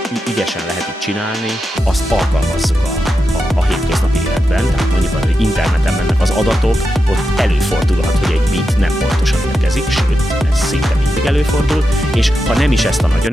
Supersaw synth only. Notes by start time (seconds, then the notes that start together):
0.05 B4 G5
0.16 G4
0.26 G4
0.37 B4 G5
0.48 B4
0.59 G4
0.70 G4
0.80 B4 G5
1.78 G4 E5
1.88 E4
1.99 E4
2.10 G4 E5
2.21 E4
2.31 E4
2.42 B4 D5
2.53 E4
2.64 E4
2.75 B4 D5
2.85 E4
2.96 E4
3.07 B4 D5
3.18 E4
3.29 E4
3.39 D5 F#5
3.50 E4
3.61 D5 F#5
3.72 E4
3.83 E4
3.93 G4
4.04 E4
4.15 E4
4.26 B4 D5
4.37 E4
4.47 E4
4.58 G4 B4
4.69 E4
4.80 E4
4.91 G4 E5
5.01 E4
5.12 E4
5.23 B4 G5
5.34 G4
5.45 G4
5.55 B4 G5
5.66 G4
5.77 G4
5.88 D5 F#5
5.98 G4
6.09 G4
6.20 D5 F#5
6.31 G4
6.42 G4
6.52 D5 F#5
6.63 G4
6.74 G4
6.85 F#5 A5
6.96 G4
7.06 F#5 A5
7.17 G4
7.28 G4
7.39 B4 G5
7.50 G4
7.60 G4
7.71 D5 F#5
7.82 G4
7.93 G4
8.03 B4 D5
8.14 G4
8.25 G4
8.36 G4 B4
8.47 G4
8.58 G4
8.68 B4 D5
8.79 G4
8.90 G4
9.01 B4 D5
9.11 G4
9.22 G4
9.33 A4 C5
9.44 G4
9.55 G4
9.65 A4 C5
9.76 G4
9.87 G4
9.98 A4 C5
10.09 G4
10.19 G4
10.30 C5 E5
10.41 G4
10.52 C5 E5
10.63 G4
10.73 G4
10.84 B4 D5
10.95 G4
11.06 G4
11.16 A4 C5
11.27 G4
11.38 G4
11.49 G4 B4
11.60 G4
11.70 G4
11.81 B4 D5
11.92 G4
12.03 G4
12.14 C5 E5
12.24 A4
12.35 A4
12.46 C5 E5
12.57 A4
12.68 A4
12.78 B4 D5
12.89 A4
13.00 A4
13.11 B4 D5
13.22 A4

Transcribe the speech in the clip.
ügyesen lehet itt csinálni, azt alkalmazzuk a, a, a hétköznapi életben, tehát mondjuk az interneten mennek az adatok, ott előfordulhat, hogy egy bit nem pontosan érkezik, sőt, ez szinte mindig előfordul, és ha nem is ezt a nagyon